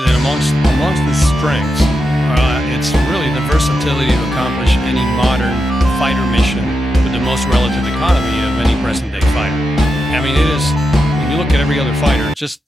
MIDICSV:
0, 0, Header, 1, 5, 480
1, 0, Start_track
1, 0, Tempo, 571429
1, 71, Time_signature, 4, 2, 24, 8
1, 10363, End_track
2, 0, Start_track
2, 0, Title_t, "Harmonica"
2, 0, Program_c, 0, 22
2, 574, Note_on_c, 0, 81, 100
2, 891, Note_on_c, 0, 76, 91
2, 904, Note_off_c, 0, 81, 0
2, 1052, Note_on_c, 0, 74, 92
2, 1065, Note_off_c, 0, 76, 0
2, 1205, Note_on_c, 0, 71, 82
2, 1217, Note_off_c, 0, 74, 0
2, 1354, Note_off_c, 0, 71, 0
2, 1360, Note_on_c, 0, 69, 90
2, 1512, Note_off_c, 0, 69, 0
2, 1518, Note_on_c, 0, 64, 91
2, 1681, Note_on_c, 0, 66, 109
2, 1694, Note_off_c, 0, 64, 0
2, 1911, Note_off_c, 0, 66, 0
2, 2484, Note_on_c, 0, 81, 96
2, 2816, Note_on_c, 0, 76, 97
2, 2829, Note_off_c, 0, 81, 0
2, 2961, Note_off_c, 0, 76, 0
2, 2969, Note_on_c, 0, 74, 87
2, 3169, Note_on_c, 0, 71, 79
2, 3181, Note_off_c, 0, 74, 0
2, 3297, Note_on_c, 0, 69, 82
2, 3309, Note_off_c, 0, 71, 0
2, 3441, Note_off_c, 0, 69, 0
2, 3457, Note_on_c, 0, 64, 84
2, 3601, Note_off_c, 0, 64, 0
2, 3622, Note_on_c, 0, 67, 95
2, 3841, Note_off_c, 0, 67, 0
2, 4173, Note_on_c, 0, 83, 115
2, 4419, Note_on_c, 0, 81, 95
2, 4432, Note_off_c, 0, 83, 0
2, 4519, Note_off_c, 0, 81, 0
2, 4542, Note_on_c, 0, 79, 83
2, 4651, Note_on_c, 0, 76, 93
2, 4664, Note_off_c, 0, 79, 0
2, 4790, Note_on_c, 0, 74, 94
2, 4802, Note_off_c, 0, 76, 0
2, 4885, Note_off_c, 0, 74, 0
2, 4912, Note_on_c, 0, 72, 107
2, 5359, Note_off_c, 0, 72, 0
2, 6077, Note_on_c, 0, 83, 93
2, 6336, Note_on_c, 0, 81, 83
2, 6349, Note_off_c, 0, 83, 0
2, 6437, Note_off_c, 0, 81, 0
2, 6453, Note_on_c, 0, 79, 85
2, 6556, Note_off_c, 0, 79, 0
2, 6577, Note_on_c, 0, 76, 94
2, 6683, Note_on_c, 0, 74, 88
2, 6695, Note_off_c, 0, 76, 0
2, 6790, Note_off_c, 0, 74, 0
2, 6799, Note_on_c, 0, 76, 106
2, 7262, Note_off_c, 0, 76, 0
2, 8243, Note_on_c, 0, 81, 100
2, 8566, Note_on_c, 0, 76, 89
2, 8579, Note_off_c, 0, 81, 0
2, 8722, Note_on_c, 0, 74, 92
2, 8734, Note_off_c, 0, 76, 0
2, 8875, Note_on_c, 0, 71, 80
2, 8888, Note_off_c, 0, 74, 0
2, 9029, Note_off_c, 0, 71, 0
2, 9040, Note_on_c, 0, 69, 82
2, 9191, Note_off_c, 0, 69, 0
2, 9208, Note_on_c, 0, 64, 90
2, 9348, Note_on_c, 0, 66, 115
2, 9361, Note_off_c, 0, 64, 0
2, 9583, Note_off_c, 0, 66, 0
2, 10141, Note_on_c, 0, 81, 96
2, 10363, Note_off_c, 0, 81, 0
2, 10363, End_track
3, 0, Start_track
3, 0, Title_t, "Distorted electric guitar"
3, 0, Program_c, 1, 30
3, 51, Note_on_c, 1, 50, 98
3, 68, Note_on_c, 1, 57, 99
3, 91, Note_on_c, 1, 62, 101
3, 1969, Note_off_c, 1, 50, 0
3, 1978, Note_off_c, 1, 57, 0
3, 1989, Note_off_c, 1, 62, 0
3, 1990, Note_on_c, 1, 50, 97
3, 2010, Note_on_c, 1, 57, 94
3, 2031, Note_on_c, 1, 62, 115
3, 3658, Note_off_c, 1, 50, 0
3, 3665, Note_on_c, 1, 48, 92
3, 3668, Note_off_c, 1, 57, 0
3, 3678, Note_off_c, 1, 62, 0
3, 3696, Note_on_c, 1, 55, 100
3, 3713, Note_on_c, 1, 60, 102
3, 5565, Note_off_c, 1, 48, 0
3, 5575, Note_on_c, 1, 48, 99
3, 5588, Note_off_c, 1, 55, 0
3, 5598, Note_on_c, 1, 55, 99
3, 5599, Note_off_c, 1, 60, 0
3, 5619, Note_on_c, 1, 60, 106
3, 7489, Note_off_c, 1, 48, 0
3, 7501, Note_off_c, 1, 55, 0
3, 7511, Note_off_c, 1, 60, 0
3, 7743, Note_on_c, 1, 50, 96
3, 7771, Note_on_c, 1, 57, 95
3, 7786, Note_on_c, 1, 62, 100
3, 9628, Note_off_c, 1, 50, 0
3, 9638, Note_on_c, 1, 50, 93
3, 9655, Note_off_c, 1, 57, 0
3, 9665, Note_on_c, 1, 57, 107
3, 9674, Note_off_c, 1, 62, 0
3, 9687, Note_on_c, 1, 62, 107
3, 10363, Note_off_c, 1, 50, 0
3, 10363, Note_off_c, 1, 57, 0
3, 10363, Note_off_c, 1, 62, 0
3, 10363, End_track
4, 0, Start_track
4, 0, Title_t, "Analog synth bass"
4, 0, Program_c, 2, 38
4, 57, Note_on_c, 2, 38, 106
4, 283, Note_off_c, 2, 38, 0
4, 314, Note_on_c, 2, 38, 96
4, 533, Note_off_c, 2, 38, 0
4, 545, Note_on_c, 2, 38, 102
4, 768, Note_off_c, 2, 38, 0
4, 798, Note_on_c, 2, 38, 89
4, 1016, Note_off_c, 2, 38, 0
4, 1026, Note_on_c, 2, 38, 95
4, 1249, Note_off_c, 2, 38, 0
4, 1270, Note_on_c, 2, 38, 101
4, 1491, Note_off_c, 2, 38, 0
4, 1511, Note_on_c, 2, 38, 92
4, 1732, Note_off_c, 2, 38, 0
4, 1755, Note_on_c, 2, 38, 92
4, 1974, Note_off_c, 2, 38, 0
4, 1988, Note_on_c, 2, 38, 98
4, 2211, Note_off_c, 2, 38, 0
4, 2219, Note_on_c, 2, 38, 97
4, 2446, Note_off_c, 2, 38, 0
4, 2468, Note_on_c, 2, 38, 98
4, 2691, Note_off_c, 2, 38, 0
4, 2724, Note_on_c, 2, 38, 89
4, 2939, Note_off_c, 2, 38, 0
4, 2951, Note_on_c, 2, 38, 107
4, 3172, Note_off_c, 2, 38, 0
4, 3215, Note_on_c, 2, 38, 93
4, 3426, Note_off_c, 2, 38, 0
4, 3442, Note_on_c, 2, 35, 98
4, 3658, Note_off_c, 2, 35, 0
4, 3689, Note_on_c, 2, 36, 92
4, 3902, Note_off_c, 2, 36, 0
4, 3919, Note_on_c, 2, 36, 105
4, 4137, Note_off_c, 2, 36, 0
4, 4150, Note_on_c, 2, 36, 94
4, 4372, Note_off_c, 2, 36, 0
4, 4406, Note_on_c, 2, 36, 105
4, 4620, Note_off_c, 2, 36, 0
4, 4649, Note_on_c, 2, 36, 89
4, 4862, Note_off_c, 2, 36, 0
4, 4879, Note_on_c, 2, 36, 98
4, 5097, Note_off_c, 2, 36, 0
4, 5125, Note_on_c, 2, 36, 95
4, 5340, Note_off_c, 2, 36, 0
4, 5356, Note_on_c, 2, 36, 96
4, 5575, Note_off_c, 2, 36, 0
4, 5595, Note_on_c, 2, 36, 84
4, 5815, Note_off_c, 2, 36, 0
4, 5835, Note_on_c, 2, 36, 96
4, 6055, Note_off_c, 2, 36, 0
4, 6080, Note_on_c, 2, 36, 94
4, 6297, Note_off_c, 2, 36, 0
4, 6319, Note_on_c, 2, 36, 95
4, 6532, Note_off_c, 2, 36, 0
4, 6537, Note_on_c, 2, 36, 80
4, 6765, Note_off_c, 2, 36, 0
4, 6791, Note_on_c, 2, 36, 106
4, 7012, Note_off_c, 2, 36, 0
4, 7027, Note_on_c, 2, 36, 97
4, 7250, Note_off_c, 2, 36, 0
4, 7266, Note_on_c, 2, 36, 94
4, 7489, Note_off_c, 2, 36, 0
4, 7517, Note_on_c, 2, 36, 88
4, 7735, Note_off_c, 2, 36, 0
4, 7751, Note_on_c, 2, 38, 102
4, 7972, Note_off_c, 2, 38, 0
4, 7988, Note_on_c, 2, 38, 100
4, 8210, Note_off_c, 2, 38, 0
4, 8223, Note_on_c, 2, 38, 99
4, 8447, Note_off_c, 2, 38, 0
4, 8477, Note_on_c, 2, 38, 89
4, 8695, Note_off_c, 2, 38, 0
4, 8711, Note_on_c, 2, 38, 103
4, 8932, Note_off_c, 2, 38, 0
4, 8936, Note_on_c, 2, 38, 96
4, 9164, Note_off_c, 2, 38, 0
4, 9181, Note_on_c, 2, 38, 95
4, 9406, Note_off_c, 2, 38, 0
4, 9428, Note_on_c, 2, 38, 82
4, 9650, Note_off_c, 2, 38, 0
4, 9661, Note_on_c, 2, 38, 96
4, 9886, Note_off_c, 2, 38, 0
4, 9902, Note_on_c, 2, 38, 105
4, 10127, Note_off_c, 2, 38, 0
4, 10135, Note_on_c, 2, 38, 105
4, 10363, Note_off_c, 2, 38, 0
4, 10363, End_track
5, 0, Start_track
5, 0, Title_t, "Drums"
5, 59, Note_on_c, 9, 36, 124
5, 65, Note_on_c, 9, 49, 127
5, 65, Note_on_c, 9, 57, 65
5, 143, Note_off_c, 9, 36, 0
5, 149, Note_off_c, 9, 49, 0
5, 149, Note_off_c, 9, 57, 0
5, 541, Note_on_c, 9, 38, 115
5, 542, Note_on_c, 9, 36, 117
5, 542, Note_on_c, 9, 57, 58
5, 625, Note_off_c, 9, 38, 0
5, 626, Note_off_c, 9, 36, 0
5, 626, Note_off_c, 9, 57, 0
5, 1024, Note_on_c, 9, 36, 123
5, 1027, Note_on_c, 9, 57, 61
5, 1108, Note_off_c, 9, 36, 0
5, 1111, Note_off_c, 9, 57, 0
5, 1510, Note_on_c, 9, 36, 119
5, 1512, Note_on_c, 9, 38, 114
5, 1513, Note_on_c, 9, 57, 66
5, 1594, Note_off_c, 9, 36, 0
5, 1596, Note_off_c, 9, 38, 0
5, 1597, Note_off_c, 9, 57, 0
5, 1987, Note_on_c, 9, 57, 68
5, 1991, Note_on_c, 9, 36, 121
5, 2071, Note_off_c, 9, 57, 0
5, 2075, Note_off_c, 9, 36, 0
5, 2470, Note_on_c, 9, 38, 112
5, 2471, Note_on_c, 9, 57, 67
5, 2473, Note_on_c, 9, 36, 108
5, 2554, Note_off_c, 9, 38, 0
5, 2555, Note_off_c, 9, 57, 0
5, 2557, Note_off_c, 9, 36, 0
5, 2954, Note_on_c, 9, 57, 65
5, 2956, Note_on_c, 9, 36, 123
5, 3038, Note_off_c, 9, 57, 0
5, 3040, Note_off_c, 9, 36, 0
5, 3437, Note_on_c, 9, 38, 110
5, 3438, Note_on_c, 9, 57, 64
5, 3439, Note_on_c, 9, 36, 113
5, 3521, Note_off_c, 9, 38, 0
5, 3522, Note_off_c, 9, 57, 0
5, 3523, Note_off_c, 9, 36, 0
5, 3919, Note_on_c, 9, 36, 127
5, 3925, Note_on_c, 9, 57, 71
5, 4003, Note_off_c, 9, 36, 0
5, 4009, Note_off_c, 9, 57, 0
5, 4392, Note_on_c, 9, 38, 112
5, 4393, Note_on_c, 9, 57, 59
5, 4398, Note_on_c, 9, 36, 112
5, 4476, Note_off_c, 9, 38, 0
5, 4477, Note_off_c, 9, 57, 0
5, 4482, Note_off_c, 9, 36, 0
5, 4879, Note_on_c, 9, 36, 121
5, 4884, Note_on_c, 9, 57, 67
5, 4963, Note_off_c, 9, 36, 0
5, 4968, Note_off_c, 9, 57, 0
5, 5357, Note_on_c, 9, 36, 105
5, 5359, Note_on_c, 9, 38, 105
5, 5360, Note_on_c, 9, 57, 59
5, 5441, Note_off_c, 9, 36, 0
5, 5443, Note_off_c, 9, 38, 0
5, 5444, Note_off_c, 9, 57, 0
5, 5835, Note_on_c, 9, 36, 123
5, 5838, Note_on_c, 9, 57, 67
5, 5919, Note_off_c, 9, 36, 0
5, 5922, Note_off_c, 9, 57, 0
5, 6317, Note_on_c, 9, 36, 110
5, 6318, Note_on_c, 9, 38, 110
5, 6319, Note_on_c, 9, 57, 68
5, 6401, Note_off_c, 9, 36, 0
5, 6402, Note_off_c, 9, 38, 0
5, 6403, Note_off_c, 9, 57, 0
5, 6790, Note_on_c, 9, 57, 68
5, 6793, Note_on_c, 9, 36, 120
5, 6874, Note_off_c, 9, 57, 0
5, 6877, Note_off_c, 9, 36, 0
5, 7264, Note_on_c, 9, 38, 115
5, 7265, Note_on_c, 9, 57, 63
5, 7267, Note_on_c, 9, 36, 116
5, 7348, Note_off_c, 9, 38, 0
5, 7349, Note_off_c, 9, 57, 0
5, 7351, Note_off_c, 9, 36, 0
5, 7736, Note_on_c, 9, 57, 72
5, 7747, Note_on_c, 9, 36, 127
5, 7820, Note_off_c, 9, 57, 0
5, 7831, Note_off_c, 9, 36, 0
5, 8213, Note_on_c, 9, 38, 117
5, 8214, Note_on_c, 9, 57, 63
5, 8222, Note_on_c, 9, 36, 104
5, 8297, Note_off_c, 9, 38, 0
5, 8298, Note_off_c, 9, 57, 0
5, 8306, Note_off_c, 9, 36, 0
5, 8704, Note_on_c, 9, 36, 109
5, 8707, Note_on_c, 9, 57, 61
5, 8788, Note_off_c, 9, 36, 0
5, 8791, Note_off_c, 9, 57, 0
5, 9184, Note_on_c, 9, 36, 106
5, 9185, Note_on_c, 9, 38, 116
5, 9186, Note_on_c, 9, 57, 56
5, 9268, Note_off_c, 9, 36, 0
5, 9269, Note_off_c, 9, 38, 0
5, 9270, Note_off_c, 9, 57, 0
5, 9656, Note_on_c, 9, 57, 69
5, 9659, Note_on_c, 9, 36, 127
5, 9740, Note_off_c, 9, 57, 0
5, 9743, Note_off_c, 9, 36, 0
5, 10129, Note_on_c, 9, 38, 117
5, 10130, Note_on_c, 9, 57, 63
5, 10136, Note_on_c, 9, 36, 112
5, 10213, Note_off_c, 9, 38, 0
5, 10214, Note_off_c, 9, 57, 0
5, 10220, Note_off_c, 9, 36, 0
5, 10363, End_track
0, 0, End_of_file